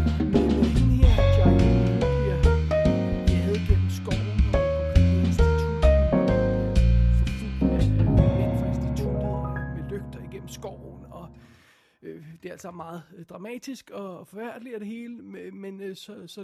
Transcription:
Already playing: D#2 F5
0.06 snare
0.20 high tom
0.33 D2 G#3 B3 D4 F4, snare
0.48 snare
0.62 snare
0.75 A#1, snare, hi-hat pedal
0.89 G#1
1.03 F1, kick, crash
1.17 F#1 C#5, kick
1.45 F#3 A#3 C#4 F4
1.59 A#1, kick, hi-hat pedal, ride
1.86 ride
2.01 C#2 B4, kick, ride
2.43 D#2 A#4, kick, hi-hat pedal, ride
2.71 D#5, ride
2.85 G#2 F#3 A#3 C4 D#4, kick, ride
3.11 muted upright bass stroke
3.27 F2, kick, hi-hat pedal, ride
3.54 ride
3.69 F#2, kick
4.11 G#2, kick, snare, hi-hat pedal, ride
4.38 kick, ride
4.53 D#2 C#5, kick, ride
4.95 F2, kick, hi-hat pedal, ride
5.23 snare
5.38 D#2 A#4, kick, ride
5.82 C#2 D#5, kick, hi-hat pedal, ride
6.11 F#3 A#3 C4 D#4 C#5, muted upright bass stroke
6.28 G#1 C5, kick, ride
6.75 A#1, kick, hi-hat pedal, ride
7.27 C2, kick, ride
7.61 F#3 A#3 C4 D#4
7.79 G#1, hi-hat pedal
7.99 floor tom
8.06 C#2
8.13 B2
8.17 C#2 F3 C#5, kick, crash
8.25 A#2
8.31 D#4
8.98 G#4
9.06 B4
9.14 D#5
9.24 G#5
9.33 B5
9.44 D#6
9.56 G#6

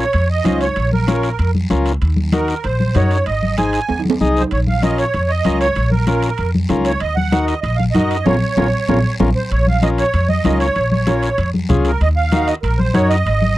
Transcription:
0.00 C#5
0.13 F2, high conga, high timbale, long guiro
0.31 D#5
0.44 C#2 C#4 F4 C5, high conga, high timbale, low timbale, short guiro
0.61 C#5, high timbale, short guiro
0.76 A#1, high conga, high timbale, long guiro
0.93 A#4, high conga
1.07 C#4 F4 C#5, high conga, high timbale, short guiro
1.23 high timbale, short guiro
1.39 F2, high conga, high timbale, long guiro
1.55 high conga
1.70 C#2 C#4 F4 A#4, high conga, high timbale, short guiro
1.86 high timbale, short guiro
2.01 D#2, high conga, high timbale, long guiro
2.16 high conga
2.32 D#4 F#4 A#4, high conga, high timbale, short guiro
2.48 high timbale, short guiro
2.64 A#1 C5, high conga, high timbale, long guiro
2.80 high conga
2.95 F#2 D#4 F#4 A#4 C#5, high conga, high timbale, low timbale, short guiro
3.11 high timbale, short guiro
3.26 G#1 D#5, high conga, high timbale, long guiro
3.43 high conga
3.58 D#4 G#4 C5 G#5, high conga, high timbale, short guiro
3.73 high timbale, short guiro
3.89 D#2, high conga, high timbale, long guiro
3.99 low timbale
4.05 high conga
4.10 high timbale
4.21 C2 D#4 G#4 D#5, high conga, short guiro
4.37 C5, short guiro
4.41 low timbale
4.51 A#1 C#5, high conga, high timbale, long guiro
4.67 F5, high conga
4.82 C#4 F4 A#4 D#5, high conga, high timbale, short guiro
4.98 C#5, high timbale, short guiro
5.14 F2, high conga, high timbale, long guiro
5.29 D#5
5.45 C#2 C#4 F4 A#4, high conga, high timbale, short guiro
5.60 C#5, high timbale, short guiro
5.76 A#1, high conga, high timbale, long guiro
5.91 A#4, high conga
6.07 C#4 F4 A#4, high conga, high timbale, short guiro
6.22 high timbale, short guiro
6.38 F2, high conga, high timbale, long guiro
6.55 high conga
6.69 C#2 C#4 F4 A#4, high conga, high timbale, low timbale, short guiro
6.85 C#5, high timbale, short guiro
7.00 D#2 D#5, high conga, high timbale, long guiro
7.16 F#5, high conga
7.32 D#4 F#4 A#4, high conga, high timbale, short guiro
7.46 D#5, high timbale, short guiro
7.61 A#1 D#5, high conga, high timbale, long guiro
7.76 F5, high conga
7.92 F#2 D#4 F#4 A#4 D#5, high conga, high timbale, low timbale, short guiro
8.11 high timbale, short guiro
8.24 A#1 C#4 F4 A#4 C#5, high conga, high timbale, long guiro
8.57 A#1 C#4 F4 A#4, high conga, high timbale, long guiro
8.89 A#1 C#4 F4 A#4, high conga, high timbale, long guiro
9.20 A#1 C#4 F4 A#4, high conga, high timbale, long guiro
9.36 C5
9.51 A#1 C#5, high conga, high timbale, long guiro
9.67 F5, high conga
9.82 C#4 F4 A#4 D#5, high conga, high timbale, short guiro
9.98 C#5, high timbale, short guiro
10.14 F2, high conga, high timbale, long guiro
10.29 D#5, high conga
10.44 C#2 C#4 F4 A#4, high conga, high timbale, low timbale, short guiro
10.60 C#5, high timbale, short guiro
10.76 A#1, high conga, high timbale, long guiro
10.91 C#5, high conga
11.07 C#4 F4 A#4, high conga, high timbale, short guiro
11.23 high timbale, short guiro
11.38 F2, high conga, high timbale, long guiro
11.54 high conga
11.69 C#2 C#4 F4 G#4, high conga, low conga, high timbale, short guiro
11.85 A#4, high timbale, short guiro
12.01 D#2 D#5, high conga, high timbale, long guiro
12.16 F5
12.32 D#4 F#4 A#4, high conga, high timbale, short guiro
12.48 D#5, high timbale, short guiro
12.62 A#1 A#4, high conga, high timbale, long guiro
12.78 C5, high conga
12.94 F#2 D#4 F#4 A#4 C#5, high conga, high timbale, short guiro
13.09 D#5, high timbale, short guiro
13.26 G#1, high conga, high timbale, long guiro
13.42 high conga

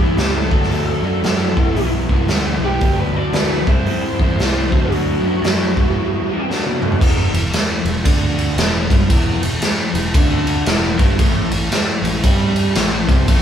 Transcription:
0.00 E2 C3 G3 C4 E4
0.17 C#2 C3 G3 C4 E4 G4, snare, open hi-hat
0.35 A4
0.51 D2 D3 F#3 A3 D4, kick
0.63 snare
0.69 D2 D3 F#3 A3 D4, open hi-hat
1.02 F#2 D3 F#3 A3 D4
1.22 F#2 D3 F#3 A3 D4, snare, open hi-hat
1.56 E1 E3 G3 B3 E4, kick
1.74 B1 E3 G3 B3 E4, open hi-hat
2.09 C2 E3 G3 B3 E4, kick
2.27 D2 E3 G3 B3 E4, snare, open hi-hat
2.59 B1 E3 G3
2.63 B3 E4 G4
2.81 D2 D3 F#3 A3 D4, kick, open hi-hat
2.99 B4
3.13 D2 D3 F#3 A3 D4 D5
3.32 D2 D3 F#3 A3 D4 B4, snare, open hi-hat
3.67 C2 C3 G3 C4 E4, kick
3.71 C5
3.85 G2 C3 G3 C4 E4, open hi-hat
4.19 E2 C3 G3 C4 E4, kick
4.38 C2 C3 G3 C4 E4, snare, open hi-hat
4.71 D2 D3 F#3 A3 D4, kick
4.90 D2 D3 F#3 A3 D4 F#4, open hi-hat
5.23 F#2 D3 F#3 A3 D4
5.42 F#2 D3 F#3 A3 D4, snare, open hi-hat
5.76 E1 E3 G3 B3 E4, kick
5.96 E3 G3 B3 E4
6.28 E3 G3 B3 E4
6.47 B2 F#3 B3 D4, snare
6.66 high tom
6.81 B2 F#3 B3 D4, mid tom
6.92 floor tom
7.00 E1 E2 E3, kick, crash
7.32 E1 E2, ride
7.52 muted picked electric bass stroke, muted overdriven electric guitar stroke, snare, ride
7.85 E1 E2, ride
8.05 D2 D3 D4, kick, ride
8.39 ride
8.56 E1 E2 E3, snare, ride
8.90 G1 G2 G3, kick, ride
9.09 E1 E2 E3, kick, ride
9.42 E1 E2, ride
9.62 muted overdriven electric guitar stroke, muted picked electric bass stroke, snare, ride
9.94 E1 E2, ride
10.14 D2 D3 D4, kick, ride
10.47 ride
10.65 E1 E2 E3, snare, ride
10.99 G1 G2 G3, kick, ride
11.18 A1 A2 A3, kick, ride
11.51 A1 A2, ride
11.71 muted picked electric bass stroke, muted overdriven electric guitar stroke, snare, ride
12.02 A1 A2, ride
12.23 G2 G3 G4, kick, ride
12.56 ride
12.75 A1 A2 A3, snare, ride
13.08 C2 C3 C4, kick, ride
13.28 A1 A2 A3, kick, ride

